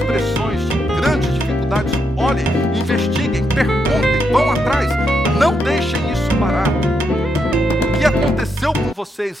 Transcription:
Already playing: fingered electric bass G#1
0.01 alto saxophone C5, high bongo, high conga
0.09 grand piano A#3 C4 D#4 G4
0.18 alto saxophone A#4, high conga, high timbale
0.36 alto saxophone G#4, high bongo, high conga, high timbale, low timbale, claves
0.43 grand piano A#3 C4 D#4 G4
0.53 fingered electric bass D#2, alto saxophone F4, high conga
0.70 alto saxophone G4, high bongo, high conga, low conga, high timbale, claves
0.78 grand piano A#3 C4 D#4 G4
0.88 alto saxophone G#4, high conga, low conga
1.05 fingered electric bass C2, alto saxophone F#4, high bongo, low bongo, high conga, high timbale, low timbale
1.13 grand piano A#3 C4 D#4 G4
1.23 alto saxophone F4, high conga, high timbale
1.40 alto saxophone E4, high bongo, high timbale, claves
1.48 grand piano A#3 C#4 E4 G4
1.58 high bongo, high conga
1.75 high bongo, high conga, high timbale, low timbale
1.84 grand piano A#3 C#4 E4 G4
1.93 fingered electric bass C2, high bongo, high timbale, claves
2.11 high conga
2.19 grand piano A#3 C#4 E4 G4
2.28 low bongo, high conga, high timbale
2.46 fingered electric bass F2, grand piano E5, high conga, high timbale, low timbale, claves
2.54 grand piano A#3 C#4 E4 G4
2.63 grand piano G5, low bongo
2.81 high bongo, high conga
2.89 grand piano G#3 C4 D#4 G4
2.98 high conga, high timbale
3.15 high bongo, high conga, high timbale, low timbale, claves
3.24 grand piano G#3 C4 D#4 G4
3.33 fingered electric bass C2, high conga
3.50 high bongo, high conga, low conga, high timbale, claves
3.59 grand piano G#3 C4 D#4 G4
3.68 alto saxophone A4, high conga
3.85 fingered electric bass G#1, alto saxophone A#4, high bongo, low bongo, high conga, high timbale, low timbale
3.94 grand piano G#3 C4 D#4 G4
4.03 alto saxophone C5, high conga, high timbale
4.20 alto saxophone B4, high bongo, high conga, high timbale, claves
4.29 grand piano A#3 B3 D#4 F#4
4.38 alto saxophone C#5, high bongo, high conga
4.55 alto saxophone D#5, high bongo, high conga, high timbale, low timbale
4.64 grand piano A#3 B3 D#4 F#4
4.73 fingered electric bass C#2, alto saxophone E5, high bongo, high conga, high timbale, claves
4.90 alto saxophone F5, high bongo, high conga
4.98 grand piano G#3 B3 D#4 F4
5.07 alto saxophone C#5, high timbale
5.25 fingered electric bass D#2, alto saxophone G#4, high bongo, low bongo, high conga, high timbale, low timbale, claves
5.34 grand piano G#3 B3 D#4 F4
5.43 alto saxophone F4, high bongo
5.60 alto saxophone G4, high bongo, high conga
5.69 grand piano G3 A#3 C4 F4
5.78 alto saxophone F4, high conga, high timbale
5.95 alto saxophone D#4, high bongo, high conga, high timbale, low timbale, claves
6.03 grand piano G3 A#3 C4 F4
6.13 fingered electric bass A#1, alto saxophone D4, high conga
6.30 alto saxophone C4, high bongo, high conga, low conga, high timbale, claves
6.38 grand piano G3 A#3 C4 F4
6.48 alto saxophone D4, high conga
6.65 fingered electric bass D2, alto saxophone D#4, high bongo, low bongo, high conga, high timbale, low timbale
6.74 grand piano G3 A#3 C4 F4
6.83 alto saxophone F4, high conga, high timbale
7.00 alto saxophone F#4, high bongo, high timbale, claves
7.08 grand piano F#3 A3 C4 E4
7.13 alto saxophone A4
7.18 high bongo, high conga
7.25 alto saxophone C5
7.35 alto saxophone E5, high bongo, high conga, high timbale, low timbale
7.44 grand piano F#3 A3 C4 E4
7.53 fingered electric bass A1, alto saxophone C5, high bongo, high conga, high timbale, claves
7.70 high bongo, high conga, high timbale
7.79 grand piano F#3 A3 C4 E4, high bongo
7.88 fingered electric bass A1, high conga
7.94 high bongo
8.05 fingered electric bass G1, low bongo, high conga, claves
8.13 grand piano F#3 A3 C4 E4, low bongo
8.23 high conga, low timbale
8.28 low bongo
8.40 high bongo, high conga
8.57 high conga, high timbale
8.74 grand piano A3 B3 D4 F#4, high bongo, high conga, high timbale, low timbale, claves

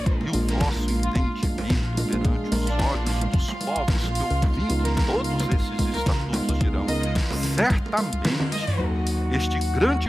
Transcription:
Already playing: analog synth bass A#1, violin section D#5
0.06 tine electric piano G#3 A#3 D4 F4, string section F4 F5, kick, closed hi-hat
0.21 muted conga
0.32 analog synth bass A#1, tine electric piano G#3 A#3 D4 F4, open hi-hat
0.49 violin section A#4, snare, closed hi-hat
0.60 violin section A#4, kick, snare, closed hi-hat, muted conga
0.76 analog synth bass A#1
0.88 open hi-hat
1.03 violin section F4, closed hi-hat
1.15 analog synth bass F1, violin section F4, kick, closed hi-hat, muted conga
1.42 tine electric piano G#3 A#3 D4 F4, kick, open hi-hat, high conga
1.58 analog synth bass A#1, open hi-hat, muted conga
1.70 analog synth bass A#1, kick, snare, closed hi-hat
1.97 tine electric piano G#3 A#3 D4 F4, open hi-hat, high conga
2.12 analog synth bass A#1, closed hi-hat, muted conga
2.24 tine electric piano G#3 A#3 D4 G#4, kick, closed hi-hat
2.51 analog synth bass A#1, tine electric piano G#3 A#3 D4 A#4, open hi-hat, muted conga
2.66 violin section D4, closed hi-hat
2.79 kick, snare, closed hi-hat
2.94 analog synth bass A#1
3.06 snare, open hi-hat, muted conga
3.21 closed hi-hat, high conga
3.34 analog synth bass F1, kick, closed hi-hat
3.48 muted conga
3.61 open hi-hat, high conga
3.76 analog synth bass A#1, closed hi-hat
3.88 analog synth bass A#1, kick, snare, closed hi-hat
4.04 muted conga
4.15 open hi-hat
4.30 analog synth bass C#2, open hi-hat
4.42 tine electric piano G#3 B3 D#4 F4, kick, closed hi-hat, muted conga
4.68 analog synth bass C#2, tine electric piano G#3 B3 D#4 F4, open hi-hat
4.84 violin section A#4, snare, closed hi-hat
4.97 violin section A#4, kick, snare, closed hi-hat, muted conga
5.12 analog synth bass C#2
5.24 open hi-hat
5.40 closed hi-hat, muted conga
5.52 analog synth bass G#1, kick, closed hi-hat
5.79 tine electric piano G#3 B3 D#4 F4, kick, open hi-hat, high conga
5.94 analog synth bass C#2, violin section A#4, open hi-hat, muted conga
6.06 analog synth bass C#2, kick, snare, closed hi-hat
6.33 tine electric piano G#3 B3 D#4 F4, open hi-hat, muted conga, high conga
6.49 analog synth bass C#2, closed hi-hat
6.60 tine electric piano G#3 B3 D#4 G#4, kick, closed hi-hat
6.88 analog synth bass C#2, tine electric piano G#3 B3 D#4 A#4, violin section D#5, open hi-hat, muted conga
7.03 closed hi-hat
7.15 kick, snare, closed hi-hat
7.31 analog synth bass C#2, muted conga
7.43 snare, open hi-hat
7.57 closed hi-hat, high conga
7.70 analog synth bass G#1, kick, closed hi-hat, high conga
7.86 muted conga
7.97 open hi-hat, high conga
8.13 analog synth bass C#2, closed hi-hat
8.25 snare, closed hi-hat, high tom, muted conga
8.40 high tom, low conga
8.52 violin section D#5, open hi-hat, high conga
8.67 mid tom, open hi-hat
8.78 analog synth bass D#2, tine electric piano F#3 A#3 D#4 F#4, string section F#4 F#5
9.07 open hi-hat
9.61 open hi-hat

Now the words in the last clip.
e o vosso entendimento perante os olhos dos povos que, ouvindo todos esses estatutos, dirão: certamente este grande